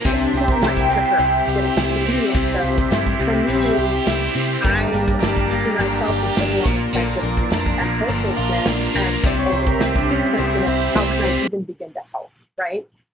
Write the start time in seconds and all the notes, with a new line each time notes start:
0.04 C2 C3 G3 C4 D4 E4 G4 C5 E5 C6, kick, closed hi-hat
0.33 C2 C4 E4 G4, closed hi-hat
0.37 G4
0.48 A#4, kick, closed hi-hat
0.61 C2 G3 C4 E4 G4, snare, closed hi-hat
0.65 C5
0.77 G5, kick
0.89 C4 E4 G4, closed hi-hat
0.93 G5
1.18 C2 C3 G3 C4 E4 G4, closed hi-hat
1.46 C2 C4 E4 G4, closed hi-hat
1.63 closed hi-hat
1.75 C2 G3 C4 E4 G4, snare, closed hi-hat
2.04 C4 E4 G4, closed hi-hat
2.33 C2 C3 G3 C4 E4 G4, kick, closed hi-hat
2.61 C2 C4 E4 G4, closed hi-hat
2.78 kick, closed hi-hat
2.90 G2 G3 C4 E4 G4, snare, closed hi-hat
3.06 kick
3.19 C2 C4 E4 G4, closed hi-hat
3.47 A#1 C3 G3 C4 E4 G4, closed hi-hat
3.77 C2 C4 E4 G4, closed hi-hat
4.05 C2 G3 C4 E4 G4, snare, closed hi-hat
4.35 C3 C4 E4 G4, closed hi-hat
4.62 G1 G2 D3 G3 A#3 D4 G4 A#4 D5 A#5, kick, closed hi-hat
4.92 G1 G3 A#3 D4 G4, closed hi-hat
5.08 kick, closed hi-hat
5.21 G1 G3 A#3 D4 G4, snare, closed hi-hat
5.37 kick
5.51 G3 A#3 D4 G4, closed hi-hat
5.79 G1 G2 D3 G3 A#3 D4 G4, closed hi-hat
6.08 G1 G3 A#3 D4 G4, closed hi-hat
6.23 closed hi-hat
6.37 G1 G3 A#3 D4 G4, snare, closed hi-hat
6.64 A#1 A#2 F3 A#3 D4 F4 A#4 D5, kick, snare, closed hi-hat
6.93 A#1 A#2 D3 F3 A#3 D4 A#4, closed hi-hat
7.22 A#1 F3 A#3 D4 A#4, closed hi-hat
7.37 kick, closed hi-hat
7.51 F2 F3 A#3 D4 A#4, snare, closed hi-hat
7.66 kick
7.80 A#1 F3 A#3 D4 A#4, closed hi-hat
8.08 G1 A#2 D3 F3 A#3 D4 A#4, closed hi-hat
8.36 A#1 F3 A#3 D4 F4 A#4, closed hi-hat
8.65 A#1 F3 A#3 D4 A#4, snare, closed hi-hat
8.94 B1 F3 A#3 D4 A#4, closed hi-hat
9.23 C2 C3 G3 C4 E4 G4 C5 D5 E5 C6, kick, closed hi-hat
9.39 C#5
9.51 C2 C4 E4 C5, closed hi-hat
9.66 A#4, kick, closed hi-hat
9.79 C2 G3 C4 E4 C5, snare, closed hi-hat
9.83 G4
9.96 D4, kick
10.08 G3 C4 C#4 E4 C5, closed hi-hat
10.26 C4
10.37 C2 C3 G3 C4 E4 C5, closed hi-hat
10.42 C4
10.66 C2 C4 E4 C5, closed hi-hat
10.81 closed hi-hat
10.94 C2 G3 C4 E4 C5, snare, closed hi-hat
11.24 G3 C4 E4 C5, snare, closed hi-hat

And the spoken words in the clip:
so much quicker than it used to be. And so for me, I, you know, I felt this overwhelming sense of grief and hopelessness and, and this sentiment of how can I even begin to help, right?